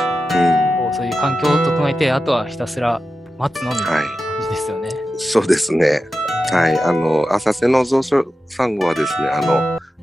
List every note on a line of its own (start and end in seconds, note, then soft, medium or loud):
0.00 0.80 E3 medium
0.00 0.33 B3 medium
0.00 0.49 E4 medium
0.00 0.65 F#4 medium
0.00 0.81 B4 medium
0.00 1.70 D5 medium
0.00 1.11 E5 medium
0.00 0.30 F#5 medium
0.00 1.20 A5 medium
0.00 1.07 B5 medium
0.00 0.91 D6 soft
0.30 2.32 F#3 medium
0.30 1.91 F#5 medium
1.12 1.44 E5 medium
1.44 3.52 E3 medium
1.44 3.17 E5 loud
3.55 5.40 D5 medium
3.71 3.85 E5 medium
3.86 5.58 E5 medium
4.19 6.38 A4 medium
6.12 7.85 E5 medium
6.28 6.44 F#5 medium
6.44 8.05 F#5 medium
6.75 8.80 B4 medium
8.81 9.78 D5 medium
8.96 9.42 E5 medium
9.10 9.78 F#5 medium
9.41 9.78 E3 soft
9.41 9.78 E5 medium